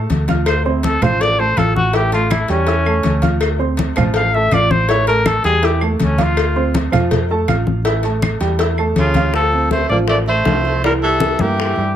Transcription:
Already playing: grand piano A3 A4 A5
0.10 fingered electric bass D2, cowbell, high conga
0.28 grand piano F4 F5 F6, cowbell, high conga
0.46 trumpet C5, cowbell, high conga, claves
0.65 grand piano C4 C5 C6, trumpet E4, high conga
0.83 trumpet A4, cowbell, high conga
1.01 fingered electric bass A1, grand piano F3 F4 F5, trumpet C5, cowbell, low conga, claves
1.21 trumpet D5, cowbell, high conga
1.39 grand piano A3 A4 A5, trumpet C5, high conga
1.57 fingered electric bass A1, grand piano F4 F5 F6, trumpet A4, cowbell, high conga, claves
1.76 trumpet F#4, high conga
1.93 grand piano E3 E4 E5, trumpet G4, cowbell, high conga
2.12 grand piano A3 A4 A5, trumpet F4, cowbell, high conga
2.31 trumpet E4, cowbell, high conga, claves
2.48 fingered electric bass E2, grand piano G3 G4 G5, trumpet C#4, cowbell, high conga
2.67 grand piano E4 E5 E6, cowbell, high conga
2.86 grand piano A3 A4 A5, high conga, claves
3.03 fingered electric bass D2, cowbell, high conga
3.22 grand piano F4 F5 F6, cowbell, high conga
3.41 cowbell, high conga, claves
3.59 grand piano C4 C5 C6, high conga
3.77 cowbell, high conga
3.96 fingered electric bass A1, grand piano F3 F4 F5, cowbell, low conga, claves
4.14 trumpet F5, cowbell, high conga
4.34 grand piano A3 A4 A5, trumpet E5, high conga
4.51 fingered electric bass A1, grand piano F4 F5 F6, trumpet D5, cowbell, high conga, claves
4.71 trumpet C5, high conga
4.89 grand piano E3 E4 E5, trumpet C#5, cowbell, high conga
5.07 grand piano A3 A4 A5, trumpet A#4, cowbell, high conga
5.26 trumpet A4, cowbell, high conga, claves
5.44 fingered electric bass E2, grand piano G3 G4 G5, trumpet G#4, cowbell, high conga
5.63 grand piano E4 E5 E6, trumpet G4, cowbell, high conga
5.81 grand piano A3 A4 A5, trumpet A#3, high conga, claves
6.00 fingered electric bass D2, trumpet C#4, cowbell, high conga
6.18 grand piano F4 F5 F6, cowbell, high conga
6.22 trumpet F4
6.37 cowbell, high conga, claves
6.56 grand piano C4 C5 C6, high conga
6.74 cowbell, high conga
6.92 fingered electric bass F2, grand piano F3 F4 F5, cowbell, low conga, claves
7.11 cowbell, high conga, low conga
7.30 grand piano A3 A4 A5, high conga
7.48 fingered electric bass A1, grand piano F4 F5 F6, cowbell, high conga, claves
7.67 high conga
7.85 grand piano E3 E4 E5, cowbell, high conga
8.03 grand piano A3 A4 A5, cowbell, high conga
8.22 cowbell, high conga, claves
8.40 fingered electric bass E2, grand piano G3 G4 G5, cowbell, high conga
8.59 grand piano E4 E5 E6, cowbell, high conga
8.78 grand piano A3 A4 A5, high conga, claves
8.96 fingered electric bass D2, tenor saxophone C#3, trumpet F4, cowbell, high conga
9.14 grand piano F4 F5 F6, cowbell, high conga
9.34 tenor saxophone F3, trumpet A4, high bongo, high conga
9.53 grand piano C4 C5, high conga
9.71 tenor saxophone A3, trumpet C5, high bongo, high conga
9.89 fingered electric bass A1, grand piano F3 F4, tenor saxophone A#3, trumpet D5, high bongo, high conga
10.08 tenor saxophone A3, trumpet D5, high bongo, high conga
10.26 tenor saxophone A3, grand piano A3 A4, trumpet C5, high bongo, high conga
10.45 fingered electric bass C2, grand piano F3 F4, high bongo, low bongo, high conga
10.65 high bongo
10.84 grand piano E3 E4, tenor saxophone G3, trumpet A#4, high bongo, high conga
11.02 tenor saxophone E3, grand piano G3 G4, trumpet A4, high conga
11.20 high bongo, high conga
11.39 fingered electric bass G2, tenor saxophone E3, grand piano A#3 A#4, trumpet G4, high bongo, high conga
11.58 high bongo, high conga
11.76 fingered electric bass G2, grand piano G3 G4, high conga

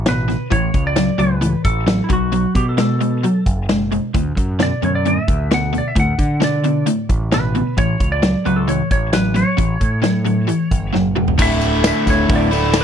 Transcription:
Already playing: picked electric bass A1
0.06 overdriven electric guitar D2 B2, electric slide guitar B4, snare, closed hi-hat
0.28 overdriven electric guitar D2 B2, snare, closed hi-hat
0.50 picked electric bass A1, overdriven electric guitar A2 E3, electric slide guitar C#5, kick, closed hi-hat
0.74 picked electric bass C#2, kick, closed hi-hat
0.87 electric slide guitar D5
0.96 overdriven electric guitar A2 F#3, snare, closed hi-hat
1.18 picked electric bass C#2, overdriven electric guitar A2 F#3, electric slide guitar B4, closed hi-hat
1.41 overdriven electric guitar A2 E3, closed hi-hat
1.65 picked electric bass A1, electric slide guitar A4, kick, closed hi-hat
1.87 overdriven electric guitar A2 F#3, snare, closed hi-hat
2.04 electric slide guitar E4
2.09 picked electric bass B1, overdriven electric guitar B2 F#3, electric slide guitar F#4, kick, closed hi-hat
2.32 overdriven electric guitar B2 F#3, closed hi-hat
2.55 picked electric bass B2, electric slide guitar G4, kick, closed hi-hat
2.69 electric slide guitar A4
2.78 overdriven electric guitar B2 G#3, electric slide guitar A4, snare, closed hi-hat
3.01 overdriven electric guitar B2 G#3, closed hi-hat
3.24 overdriven electric guitar B2 F#3, closed hi-hat
3.46 picked electric bass F#1, kick, closed hi-hat
3.69 overdriven electric guitar B2 G#3, snare, closed hi-hat
3.92 overdriven electric guitar B2 G#3, closed hi-hat
4.14 picked electric bass D2, overdriven electric guitar D2 A2, kick, closed hi-hat
4.37 picked electric bass F#2, kick, closed hi-hat
4.59 overdriven electric guitar D2 B2, electric slide guitar D5, snare, closed hi-hat
4.82 overdriven electric guitar D2 B2, picked electric bass F#2, electric slide guitar C#5, closed hi-hat
4.95 electric slide guitar D5
5.06 overdriven electric guitar D2 A2, electric slide guitar E5, closed hi-hat
5.28 picked electric bass D2, kick, closed hi-hat
5.51 overdriven electric guitar D2 B2, electric slide guitar F#5, snare, closed hi-hat
5.73 overdriven electric guitar D2 B2, closed hi-hat
5.78 electric slide guitar D5
5.88 electric slide guitar E5
5.96 overdriven electric guitar D2 A2, picked electric bass D2, kick, closed hi-hat
6.00 electric slide guitar F#5
6.18 picked electric bass D3, kick, closed hi-hat
6.40 overdriven electric guitar D2 B2, electric slide guitar D5, snare, closed hi-hat
6.64 overdriven electric guitar D2 B2, closed hi-hat
6.86 overdriven electric guitar D2 A2, closed hi-hat
7.09 picked electric bass A1, kick, closed hi-hat
7.32 overdriven electric guitar D2 B2, electric slide guitar B4, snare, closed hi-hat
7.55 overdriven electric guitar D2 B2, closed hi-hat
7.77 picked electric bass A1, overdriven electric guitar A2 E3, electric slide guitar C#5, kick, closed hi-hat
8.00 picked electric bass C#2, kick, closed hi-hat
8.12 electric slide guitar D5
8.22 overdriven electric guitar A2 F#3, snare, closed hi-hat
8.45 picked electric bass C#2, overdriven electric guitar A2 F#3, electric slide guitar B4, closed hi-hat
8.56 electric slide guitar A4
8.68 overdriven electric guitar A2 E3, electric slide guitar C#5, closed hi-hat
8.91 picked electric bass A1, electric slide guitar C#5, kick, closed hi-hat
9.13 overdriven electric guitar A2 F#3, electric slide guitar B4, snare, closed hi-hat
9.34 overdriven electric guitar A2 F#3, electric slide guitar C#5, snare, closed hi-hat
9.57 picked electric bass A1, overdriven electric guitar A2 E3, kick, closed hi-hat
9.80 picked electric bass A2, kick, closed hi-hat
10.02 overdriven electric guitar A2 F#3, snare, closed hi-hat
10.25 overdriven electric guitar A2 F#3, closed hi-hat
10.47 overdriven electric guitar A2 E3, closed hi-hat
10.71 picked electric bass G1, kick, closed hi-hat
10.93 picked electric bass F#1, overdriven electric guitar A2 F#3, snare
11.16 picked electric bass E1, overdriven electric guitar A2 F#3, mid tom
11.28 floor tom
11.38 picked electric bass D1, overdriven electric guitar D2 A2 D3 A3 E4, kick, crash, tambourine
11.42 electric slide guitar E5
11.61 open hi-hat, tambourine
11.84 electric slide guitar E5, snare, open hi-hat, tambourine
12.06 picked electric bass D1, electric slide guitar C#5, kick, snare, open hi-hat, tambourine
12.29 picked electric bass D1, kick, open hi-hat, tambourine
12.36 electric slide guitar D5
12.51 overdriven electric guitar D2 A2 D3 A3 E4, open hi-hat, tambourine
12.62 snare
12.74 overdriven electric guitar D2 A2 D3 A3, snare, open hi-hat, tambourine
12.78 overdriven electric guitar E4

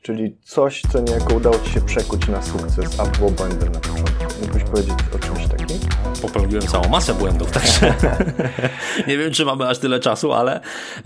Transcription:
0.83 sub bass E1, acid bass E2, analog synth pad B3 E4 B4, kick, cabasa
0.97 closed hi-hat
1.07 sub bass B1, acid bass E2, open hi-hat, cabasa
1.20 synth stab B3 E4 B4, closed hi-hat, cabasa
1.30 acid bass E1, kick, clap, cabasa
1.43 acid bass E3, closed hi-hat
1.53 sub bass E1, synth stab B3 E4 C#5, clap, open hi-hat, cabasa
1.66 acid bass E1, cross-stick, closed hi-hat, cabasa
1.76 acid bass A2, kick, cabasa
1.89 acid bass E2, closed hi-hat
1.99 acid bass E1, open hi-hat, cabasa
2.12 sub bass E2, closed hi-hat, cabasa
2.22 acid bass E2, kick, clap, cabasa
2.35 synth stab B3 E4 B4, closed hi-hat
2.45 acid bass E2, open hi-hat, cabasa
2.59 cross-stick, closed hi-hat, cabasa
2.69 sub bass E1, acid bass E1, kick, cabasa
2.82 acid bass E3, closed hi-hat
2.91 sub bass B1, open hi-hat, cabasa
3.04 acid bass E1, synth stab B3 E4 B4, closed hi-hat, cabasa
3.15 acid bass A2, kick, clap, cabasa
3.28 acid bass E2, closed hi-hat
3.38 sub bass E1, acid bass E1, synth stab B3 E4 C#5, open hi-hat, cabasa
3.51 cross-stick, closed hi-hat, cabasa
3.61 acid bass E2, kick, cabasa
3.74 closed hi-hat
3.84 acid bass E2, clap, open hi-hat, cabasa
3.97 sub bass E2, closed hi-hat, cabasa
4.07 acid bass E1, kick, clap, cabasa
4.20 acid bass E3, synth stab B3 E4 B4, closed hi-hat
4.29 cross-stick, open hi-hat, cabasa
4.43 acid bass E1, closed hi-hat, cabasa
4.53 sub bass E1, acid bass A2, analog synth pad F#4, kick, cabasa
4.66 acid bass E2, closed hi-hat
4.75 acid bass E1, sub bass B1, open hi-hat, cabasa
4.89 synth stab B3 E4 B4, closed hi-hat, cabasa
4.99 acid bass E2, kick, clap, cabasa
5.12 closed hi-hat
5.22 sub bass E1, acid bass E2, synth stab B3 E4 C#5, clap, open hi-hat, cabasa
5.35 cross-stick, closed hi-hat, cabasa
5.46 acid bass E1, kick, cabasa
5.59 acid bass E3, closed hi-hat
5.68 open hi-hat, cabasa
5.82 acid bass E1, sub bass E2, closed hi-hat, cabasa
5.91 acid bass A2, kick, clap, cabasa
6.05 acid bass E2, synth stab B3 E4 B4, closed hi-hat
6.15 acid bass E1, open hi-hat, cabasa
6.28 cross-stick, closed hi-hat, cabasa
6.38 sub bass E1, acid bass E2, kick, cabasa
6.51 closed hi-hat
6.61 sub bass B1, acid bass E2, open hi-hat, cabasa
6.74 synth stab B3 E4 B4, closed hi-hat, cabasa
6.84 acid bass E1, kick, clap, cabasa
6.97 acid bass E3, closed hi-hat
7.06 sub bass E1, synth stab B3 E4 C#5, open hi-hat, cabasa
7.20 acid bass E1, cross-stick, closed hi-hat, cabasa
7.30 acid bass A2, kick, cabasa
7.43 acid bass E2, closed hi-hat
7.53 acid bass E3, clap, open hi-hat, cabasa
7.66 sub bass E2, closed hi-hat, cabasa
7.76 acid bass B2, kick, clap, cabasa
7.89 acid bass G2, synth stab B3 E4 B4, closed hi-hat
7.99 sub bass E1, acid bass E2, synth stab B3 E4 B4, analog synth pad B3 E4 B4, kick, cabasa
8.13 cabasa

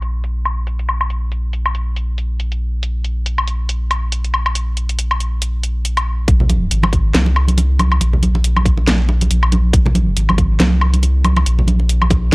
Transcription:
Already playing: sub bass A#1
0.02 closed hi-hat
0.24 closed hi-hat
0.45 closed hi-hat, low woodblock
0.67 closed hi-hat
0.79 closed hi-hat
0.89 low woodblock
1.01 low woodblock
1.10 closed hi-hat
1.32 closed hi-hat
1.53 closed hi-hat
1.66 low woodblock
1.75 closed hi-hat
1.96 closed hi-hat
2.18 closed hi-hat
2.40 closed hi-hat
2.52 closed hi-hat
2.83 closed hi-hat
3.04 closed hi-hat
3.26 closed hi-hat
3.38 low woodblock
3.48 closed hi-hat
3.69 closed hi-hat
3.91 closed hi-hat, low woodblock
4.12 closed hi-hat
4.24 closed hi-hat
4.34 low woodblock
4.46 low woodblock
4.55 closed hi-hat
4.77 closed hi-hat
4.89 closed hi-hat
4.99 closed hi-hat
5.11 low woodblock
5.20 closed hi-hat
5.42 closed hi-hat
5.63 closed hi-hat
5.85 closed hi-hat
5.97 closed hi-hat, low woodblock
6.28 sub bass A#1, kick, closed hi-hat
6.40 low conga
6.49 closed hi-hat, muted conga, high conga
6.71 sub bass G#1, closed hi-hat
6.83 muted conga, high conga, low woodblock
6.93 kick, closed hi-hat
7.14 sub bass C2, snare, closed hi-hat, high conga
7.26 muted conga
7.36 low woodblock
7.48 closed hi-hat, high conga
7.58 closed hi-hat, muted conga
7.79 closed hi-hat, high conga, low woodblock
7.92 low woodblock
8.01 sub bass A#1, closed hi-hat, muted conga
8.13 low conga
8.23 closed hi-hat, high conga
8.35 muted conga
8.44 closed hi-hat
8.56 high conga, low woodblock
8.66 kick, closed hi-hat
8.78 muted conga
8.88 snare, closed hi-hat, high conga
9.09 muted conga
9.21 closed hi-hat, high conga
9.30 sub bass A#1, closed hi-hat
9.43 low woodblock
9.52 closed hi-hat, muted conga, high conga
9.73 sub bass A#1, kick, closed hi-hat
9.86 muted conga, low conga
9.95 closed hi-hat, high conga
10.17 sub bass G#1, closed hi-hat
10.29 muted conga, high conga, low woodblock
10.38 kick, closed hi-hat
10.60 sub bass C2, snare, closed hi-hat, muted conga, high conga
10.81 low woodblock
10.94 closed hi-hat, high conga
11.03 closed hi-hat, muted conga
11.24 closed hi-hat, high conga, low woodblock
11.37 muted conga, low woodblock
11.46 sub bass A#1, closed hi-hat
11.59 low conga
11.68 closed hi-hat, high conga
11.79 muted conga
11.89 closed hi-hat
12.02 high conga, low woodblock
12.10 kick, closed hi-hat, muted conga

